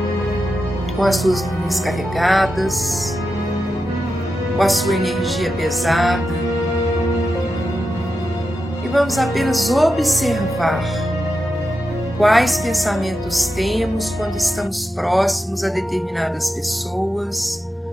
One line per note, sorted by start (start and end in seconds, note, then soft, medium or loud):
0.00 0.96 B1 medium
0.00 0.57 F#3 medium
0.00 1.27 F#3 medium
0.00 0.80 G#3 medium
0.00 0.57 B3 medium
0.00 0.34 D#4 medium
0.00 0.77 G#4 loud
0.00 0.80 G#4 loud
0.00 0.58 D#5 medium
0.18 0.90 B1 medium
0.18 0.62 B4 medium
0.45 0.89 F#4 medium
0.59 1.39 F#3 medium
0.59 1.40 B3 medium
0.59 1.40 D#5 medium
0.73 1.16 D#4 medium
0.79 1.00 F3 medium
0.79 1.00 F4 medium
0.79 1.00 F4 loud
0.99 1.73 B1 medium
0.99 1.44 F#2 medium
0.99 2.23 F#3 medium
0.99 2.20 F#4 loud
0.99 2.23 F#4 medium
1.27 1.71 F#3 medium
1.40 2.21 F#3 medium
1.40 2.22 B3 medium
1.40 2.22 D#5 medium
1.56 1.99 D#4 medium
1.82 2.55 B1 medium
1.82 2.26 B4 medium
2.10 2.53 F#4 medium
2.23 2.63 F#3 medium
2.23 2.63 B3 medium
2.23 2.63 D#5 medium
2.37 2.64 D#4 medium
2.64 3.36 G#1 medium
2.64 4.23 G#2 medium
2.64 3.82 G#3 loud
2.64 3.82 G#4 loud
2.91 3.35 F#3 medium
3.04 3.84 F#3 medium
3.04 3.85 B3 medium
3.04 3.85 D#5 medium
3.18 3.62 D#4 medium
3.46 4.18 G#1 medium
3.46 3.89 B4 medium
3.74 4.17 F#4 medium
3.86 4.66 F#3 medium
3.86 4.66 B3 medium
3.86 4.07 B3 loud
3.86 4.07 B4 loud
3.86 4.66 D#5 medium
4.00 4.43 D#4 medium
4.07 4.27 A#3 medium
4.07 4.27 A#4 medium
4.07 4.27 A#4 loud
4.27 4.98 G#1 medium
4.27 4.70 D#3 medium
4.27 5.28 B3 loud
4.27 5.28 B4 loud
4.27 5.29 B4 loud
4.54 4.97 F#3 medium
4.67 5.46 F#3 medium
4.67 5.46 B3 medium
4.67 5.47 D#5 medium
4.81 5.24 D#4 medium
5.08 5.79 G#1 medium
5.08 5.50 B4 medium
5.28 5.48 C#4 medium
5.28 5.48 C#5 loud
5.35 5.77 F#4 medium
5.48 5.88 F#3 medium
5.48 5.69 A#3 medium
5.48 5.88 B3 medium
5.48 5.68 A#4 loud
5.48 5.68 A#4 medium
5.48 5.88 D#5 medium
5.62 5.88 D#4 medium
5.68 5.89 B3 medium
5.68 5.88 B4 medium
5.68 5.88 B4 loud
5.87 6.60 D#2 medium
5.87 7.46 D#2 medium
5.87 7.06 D#3 medium
5.87 6.28 F#3 medium
5.87 7.47 A#3 loud
5.87 6.28 D#4 medium
5.87 7.49 A#4 loud
5.87 7.46 A#4 loud
5.87 6.28 F5 medium
6.15 6.58 F#3 medium
6.29 7.08 F#3 medium
6.29 7.08 D#4 medium
6.29 7.08 F5 medium
6.43 6.85 F4 medium
6.69 7.40 D#2 medium
6.69 7.12 A#4 medium
6.96 7.39 F#4 medium
7.10 7.88 F#3 medium
7.10 7.88 D#4 medium
7.10 7.89 F5 medium
7.23 7.66 F4 medium
7.49 8.20 D#2 medium
7.49 7.92 A#2 medium
7.49 8.70 F#3 medium
7.49 8.68 F#4 medium
7.49 8.70 F#4 loud
7.77 8.19 F#3 medium
7.90 8.68 F#3 medium
7.90 8.67 D#4 medium
7.90 8.68 F5 medium
8.03 8.46 F5 medium
8.29 9.00 D#2 medium
8.29 8.73 A#4 medium
8.56 8.99 F#4 medium
8.68 9.09 F#3 medium
8.68 9.08 D#4 medium
8.68 9.09 F5 medium
8.83 9.10 F4 medium
9.09 10.67 A#1 medium
9.09 9.81 A#1 medium
9.09 9.29 D#3 medium
9.09 9.87 A#3 medium
9.09 9.28 D#4 medium
9.09 9.86 A#4 loud
9.09 9.87 A#4 medium
9.09 9.29 F5 medium
9.29 9.51 F3 medium
9.29 9.50 F4 medium
9.29 9.50 D#5 medium
9.36 9.79 A#3 medium
9.50 9.71 D#3 medium
9.50 9.70 D#4 medium
9.50 9.70 F5 medium
9.63 10.06 F4 medium
9.69 9.91 F3 medium
9.69 9.90 F4 medium
9.69 9.91 D#5 medium
9.89 10.62 A#1 medium
9.89 10.10 D#3 medium
9.89 10.72 C#4 medium
9.89 10.09 D#4 medium
9.89 10.34 A#4 medium
9.89 10.71 C#5 loud
9.89 10.71 C#5 medium
9.89 10.10 F5 medium
10.09 10.31 F3 medium
10.09 10.30 F4 medium
10.09 10.32 D#5 medium
10.18 10.61 F4 medium
10.29 10.52 D#3 medium
10.29 10.50 D#4 medium
10.29 10.52 F5 medium
10.45 10.88 A#3 medium
10.50 10.72 F3 medium
10.50 10.71 F4 medium
10.50 10.72 D#5 medium
10.69 11.43 A#1 medium
10.69 11.14 F2 medium
10.69 10.91 D#3 medium
10.69 10.90 D#4 medium
10.69 11.93 D#4 medium
10.69 11.92 D#5 loud
10.69 11.93 D#5 medium
10.69 10.90 F5 medium
10.91 11.12 F3 medium
10.91 11.12 F4 medium
10.91 11.11 D#5 medium
10.98 11.41 A#3 medium
11.11 11.33 D#3 medium
11.11 11.32 D#4 medium
11.11 11.32 F5 medium
11.24 11.68 F4 soft
11.33 11.53 F3 medium
11.33 11.53 F4 medium
11.33 11.53 D#5 medium
11.51 12.24 A#1 medium
11.51 11.71 D#3 medium
11.51 11.71 D#4 medium
11.51 11.95 A#4 medium
11.51 11.71 F5 medium
11.73 11.93 F3 medium
11.73 11.93 F4 medium
11.73 11.94 D#5 medium
11.79 12.22 F4 medium
11.91 12.14 D#3 medium
11.91 12.33 C#4 medium
11.91 12.13 D#4 medium
11.91 12.32 C#5 medium
11.91 12.33 C#5 medium
11.91 12.13 F5 medium
12.06 12.33 A#3 medium
12.13 12.34 F3 medium
12.13 12.33 F4 medium
12.13 12.33 D#5 medium
12.31 13.92 B1 medium
12.31 13.05 B1 medium
12.31 12.52 F#3 medium
12.31 12.92 D#4 medium
12.31 12.52 D#4 medium
12.31 12.93 D#5 loud
12.31 12.93 D#5 medium
12.31 12.52 D#5 medium
12.53 12.74 D#3 medium
12.53 12.74 F#4 medium
12.53 12.74 F#5 medium
12.59 13.03 F#3 soft
12.73 12.94 F#3 medium
12.73 12.94 D#4 medium
12.73 12.94 D#5 medium
12.86 13.30 D#4 soft
12.93 13.15 D#3 medium
12.93 13.14 C#4 medium
12.93 13.14 F#4 medium
12.93 13.14 C#5 medium
12.93 13.14 F#5 medium
13.13 13.86 B1 medium
13.13 13.33 F#3 medium
13.13 13.75 B3 medium
13.13 13.33 D#4 medium
13.13 13.75 B4 medium
13.13 13.32 D#5 medium
13.13 13.57 D#5 medium
13.33 13.55 D#3 medium
13.33 13.55 F#4 medium
13.33 13.54 F#5 soft
13.41 13.85 F#4 soft
13.54 13.75 F#3 medium
13.54 13.75 D#4 medium
13.54 13.75 D#5 medium
13.69 14.12 D#4 soft
13.74 13.96 D#3 soft
13.74 13.96 C#4 medium
13.74 13.96 F#4 soft
13.74 13.96 C#5 medium
13.74 13.95 F#5 soft
13.94 14.67 B1 medium
13.94 14.39 F#2 soft
13.94 14.15 F#3 medium
13.94 14.15 D#4 medium
13.94 14.67 D#4 medium
13.94 14.67 D#5 medium
13.94 14.15 D#5 medium
13.94 14.67 D#5 medium
14.16 14.37 D#3 soft
14.16 14.37 F#4 soft
14.16 14.37 F#5 soft
14.23 14.67 F#3 soft
14.36 14.57 F#3 soft
14.36 14.58 D#4 soft
14.36 14.57 D#5 medium
14.51 14.67 D#4 soft
14.57 14.67 D#3 soft
14.57 14.67 F#4 soft
14.57 14.67 F#5 soft